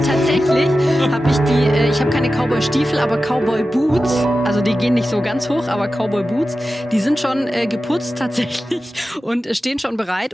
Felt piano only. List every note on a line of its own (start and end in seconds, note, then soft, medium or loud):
0.00 1.19 C#2 soft
0.00 0.33 C#3 soft
0.00 1.26 A4 soft
0.12 0.71 E4 soft
0.49 1.09 E5 soft
0.87 1.25 E4 soft
1.25 3.85 D2 soft
1.65 2.31 A3 soft
2.06 2.75 A2 soft
2.50 3.22 F#4 soft
2.94 3.70 D5 soft
3.42 3.89 F#4 soft
3.89 8.66 B1 soft
3.96 8.74 B2 soft
4.03 8.80 F#4 soft
4.10 8.87 B4 soft
4.18 8.95 D5 soft
4.24 9.02 B5 soft